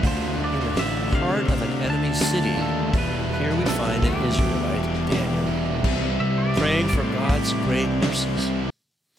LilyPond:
<<
  \new Staff \with { instrumentName = "Clean electric guitar" } { \time 4/4 \key c \major \tempo 4 = 83 c''8 d''8 e''8 f''4 a''8 a''8 a'8 | b'8 b'8 a'8 g'2 r8 | r8 e''16 d''8. c''8 g'4. r8 | }
  \new Staff \with { instrumentName = "Distorted electric guitar" } { \clef bass \time 4/4 \key c \major <d a d'>8 <a d'>8 <d a d'>8 <a d'>4 <a d'>8 <d a d'>4 | <e, b, e>8 <b, e>8 <e, b, e>8 <b, e>4 <b, e>8 <e, b, e>4 | <c g c'>8 <g c'>8 <c g c'>8 <g c'>4 <g c'>8 <c g c'>4 | }
  \new Staff \with { instrumentName = "Overdriven electric guitar" } { \clef bass \time 4/4 \key c \major <d a d' f'>2.~ <d a d' f'>8 <d a d' f'>8 | <e, b, e g b e'>2.~ <e, b, e g b e'>8 <e, b, e g b e'>8 | <c e g c' e'>2.~ <c e g c' e'>8 <c e g c' e'>8 | }
  \new Staff \with { instrumentName = "Picked electric bass" } { \clef bass \time 4/4 \key c \major d,8 d,8 a,,8 c8 c8 d,8 d,8 ees,8 | e,,8 e,,8 b,,8 d,8 d,8 e,,8 e,,8 e,,8 | c,8 c,8 g,,8 a,8 a,8 c,8 c,8 c,8 | }
  \new DrumStaff \with { instrumentName = "Drums" } \drummode { \time 4/4 <hho bd>8. sn16 <hho sn>8 bd8 <hho bd>4 <hho sn>4 | <hho bd>8. sn16 <hho sn>8 bd8 <hho bd>8. sn16 <hho sn>4 | <cymc bd>4 <hho sn>8 bd8 <hho bd>4 <hho sn>4 | }
>>